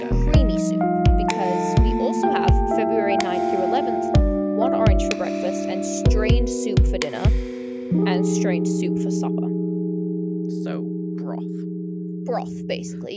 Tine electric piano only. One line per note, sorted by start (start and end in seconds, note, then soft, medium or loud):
0.00 0.30 A#3 medium
0.00 0.30 B3 medium
0.00 0.31 F#4 medium
0.00 0.35 A#4 medium
0.00 0.35 A#5 medium
0.34 1.73 F3 medium
0.34 1.73 G3 medium
0.34 0.79 D#4 medium
0.34 0.83 D#5 loud
0.81 1.27 F4 medium
0.81 1.26 F5 medium
1.28 2.21 A4 medium
1.28 2.27 A5 loud
1.77 2.40 A3 medium
1.77 2.41 A#3 medium
1.77 2.41 F4 medium
2.23 2.69 G4 medium
2.23 2.73 G5 loud
2.71 3.11 E4 medium
2.71 3.09 E5 medium
3.12 3.19 G5 medium
3.19 3.88 F4 medium
3.19 3.87 F5 loud
4.14 4.78 G3 medium
4.14 4.60 D4 medium
4.14 4.79 F#4 medium
4.14 4.64 D5 medium
4.62 6.02 E4 medium
4.62 6.09 E5 medium
6.05 7.45 B3 medium
6.05 7.92 F#4 medium
6.05 7.92 A#4 soft
6.05 7.44 B4 medium
7.91 12.39 F3 medium
7.91 12.42 D#4 medium
7.98 12.46 G4 medium
7.98 12.50 G#4 medium